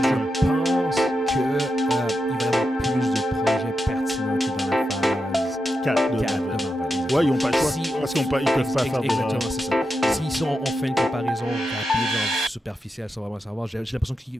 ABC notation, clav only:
X:1
M:4/4
L:1/8
Q:"Swing 16ths" 1/4=96
K:Am
V:1 name="Clav"
[CEGA] z2 [CEGA] z4 | [CEGA] z2 [CEGA] z3 [CEGA] | [CEGA] z2 [CEGA] z4 | [CEGA] z2 [CEGA] z3 [CEGA] |
[CEGA] z2 [CEGA] z4 |]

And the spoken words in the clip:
Je pense pense que euh, va y avoir plus de projets pertinents que dans la phase 4 de 4 Marvel. de Marvel. Exactement. Ouais, ils n'ont pas le choix. Si parce qu'ils ne peuvent pas faire des Exactement, c'est ça. Ouais. Si on, fait une comparaison rapide, genre superficielle, sans vraiment savoir, j'ai l'impression que